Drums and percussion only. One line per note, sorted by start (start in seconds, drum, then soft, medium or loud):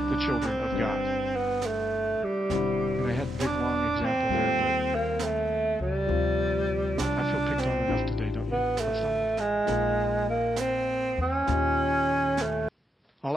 0.41 snare soft
0.72 brush sweep soft
1.61 snare soft
1.61 hi-hat pedal soft
2.50 brush sweep soft
2.50 snare soft
3.40 snare soft
3.40 hi-hat pedal soft
4.30 brush sweep soft
5.19 snare soft
5.19 hi-hat pedal soft
6.09 brush sweep soft
6.98 snare soft
6.98 hi-hat pedal soft
7.58 snare soft
7.87 brush sweep soft
8.77 snare soft
8.77 hi-hat pedal soft
9.37 snare soft
9.67 brush sweep soft
9.67 snare soft
10.56 snare soft
10.56 hi-hat pedal medium
11.47 brush sweep soft
11.47 snare soft
12.37 snare soft
12.37 hi-hat pedal soft